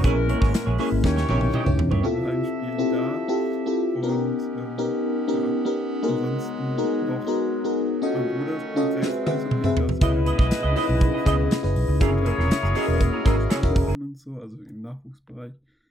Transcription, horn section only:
\new Staff \with { instrumentName = "Horn section" } { \time 4/4 \key dis \minor \tempo 4 = 120 <e cis' ais'>4. r8 <ais g' cis''>4. r8 | r1 | r1 | r1 |
r1 | <gis e' b'>2.~ <gis e' b'>8 r8 | <ais gis' cis''>2.~ <ais gis' cis''>8 r8 | }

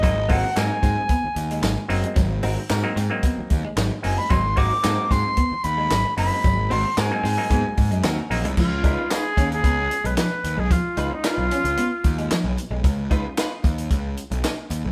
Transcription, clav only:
\new Staff \with { instrumentName = "Clav" } { \time 4/4 \key des \major \tempo 4 = 112 <ges bes c' ees'>16 r16 <ges bes c' ees'>16 r16 <ges bes c' ees'>4~ <ges bes c' ees'>16 r4 r16 <ges bes c' ees'>8~ | <ges bes c' ees'>8 r8. <ges bes c' ees'>16 r16 <ges bes c' ees'>4 r8. <ges bes c' ees'>16 r16 | <ges bes c' ees'>16 r16 <ges bes c' ees'>16 r16 <ges bes ces' c' ees'>4~ <ges bes ces' c' ees'>16 r4 r16 <ges bes c' ees'>8~ | <ges bes c' ees'>8 r8. <ges bes c' ees'>16 r16 <ges bes c' ees'>4 r8. <ges bes c' ees'>16 r16 |
r1 | r1 | r1 | }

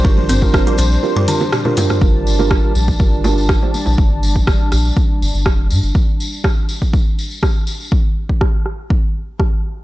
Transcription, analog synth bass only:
\new Staff \with { instrumentName = "Analog synth bass" } { \clef bass \time 4/4 \key g \minor \tempo 4 = 122 g,,4~ g,,16 r16 bes,,16 r2 r16 | g,,4~ g,,16 r16 bes,,16 r16 g,,4~ g,,16 r8 bes,,16 | g,,4~ g,,16 r16 bes,,16 r8. g,,16 g,,16 f,,8 g,16 g,,16 | r1 |
r1 | }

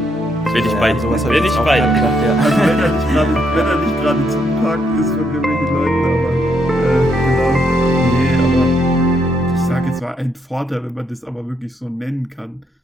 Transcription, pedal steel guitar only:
\new Staff \with { instrumentName = "Pedal steel guitar" } { \time 3/4 \key d \minor \tempo 4 = 72 r8 c''4 d''8 fis''4 | e''4 d''4 r4 | r8 c''8 bes'4 a'8 g'8 | c''2 r4 | }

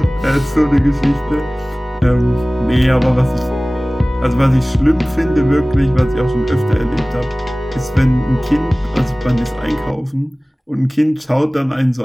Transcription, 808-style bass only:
\new Staff \with { instrumentName = "808-style bass" } { \clef bass \time 4/4 \key gis \minor \tempo 4 = 121 gis,,4. gis,,2~ gis,,8 | b,,4. b,,2~ b,,8 | b,,4. b,,4. cis,16 b,,16 b,,8 | gis,,4 gis,8 gis,,2~ gis,,8 |
gis,,4. gis,,2~ gis,,8 | }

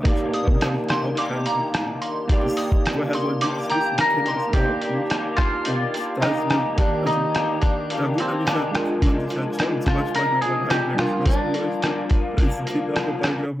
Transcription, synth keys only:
\new Staff \with { instrumentName = "Synth keys" } { \time 4/4 \key ees \major \tempo 4 = 107 <bes ees' g' d''>1 | <bes ees' g' d''>2.~ <bes ees' g' d''>8 r8 | <bes ees' g' d''>1 | <ees bes g' d''>2.~ <ees bes g' d''>8 <aes d' f' bes'>8~ |
<aes d' f' bes'>2.~ <aes d' f' bes'>8 <g d' f' bes'>8~ | <g d' f' bes'>2.~ <g d' f' bes'>8 r8 | }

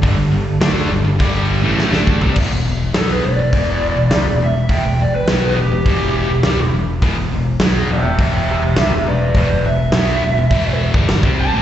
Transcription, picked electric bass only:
\new Staff \with { instrumentName = "Picked electric bass" } { \clef bass \time 4/4 \key e \minor \tempo 4 = 103 g,,16 g,,16 g,,8 d,8 g,,16 g,,16 g,,8. a,,8 d,8 c,16 | e,,16 e,,16 e,,8 b,,8 e,,16 e,,16 e,,8. e,,16 c,16 e,,16 e,,8 | e,,16 e,,16 e,,8 b,,8 e,,16 e,,16 e,,8. e,,16 c,16 e,,16 e,,8 | e,,16 e,,16 e,,8 b,,8 e,,16 e,,16 e,,8. e,,16 c,16 e,,16 e,,8 |
e,,16 e,,16 e,,8 b,,8 e,,16 e,,16 e,,8. g,,8 c,8 a,,16 | }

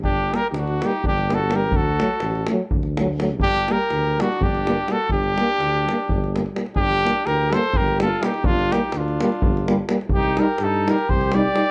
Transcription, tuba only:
\new Staff \with { instrumentName = "Tuba" } { \clef bass \time 7/8 \key g \minor \tempo 4 = 126 g,,4 d,4 g,,4. | d,4 a,,4 d,4. | g,,4 d,4 g,,4. | g,,4 d,4 g,,4. |
g,,4 d,4 g,,4. | g,,4 d,4 g,,4. | c,4 g,4 c,4. | }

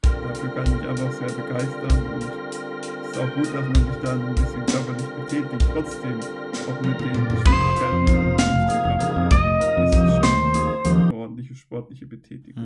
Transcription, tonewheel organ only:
<<
  \new Staff \with { instrumentName = "Tonewheel organ" } { \time 6/8 \key c \minor \tempo 4. = 65 r2. | r2 g''8 ees''8 | r2. | r2 bes''8 d''8 |
r2. | r2. | }
  \new Staff \with { instrumentName = "Tonewheel organ" } { \time 6/8 \key c \minor <d g c' f' bes'>2.~ | <d g c' f' bes'>2. | <d g c' f' bes'>2. | <d g c' f' bes'>2. |
<c f bes ees' aes'>8 <c f bes ees' f'>8 <c f bes ees' f'>8 r8 <c f bes ees' aes'>8 <c f bes ees' aes'>8 | r8 <c f bes ees' bes'>8 <c f bes ees' g'>8 r8 <c f bes ees' aes'>8 <c f bes ees' g'>8 | }
>>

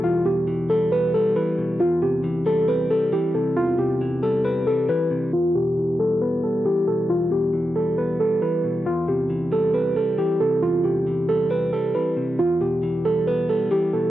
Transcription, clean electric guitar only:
\new Staff \with { instrumentName = "Clean electric guitar" } { \clef bass \time 4/4 \key e \phrygian \tempo 4 = 136 <e, b, e g b>8 b,8 e8 g8 b8 g8 e8 b,8 | e,8 c8 e8 g8 c'8 g8 e8 c8 | e,8 c8 e8 g8 c'8 g8 e8 c8 | e,8 b,8 e8 g8 b8 g8 e8 b,8 |
e,8 b,8 e8 g8 b8 g8 e8 b,8 | e,8 c8 e8 g8 c'8 g8 e8 c8 | e,8 c8 e8 g8 c'8 g8 e8 c8 | e,8 b,8 e8 g8 b8 g8 e8 b,8 | }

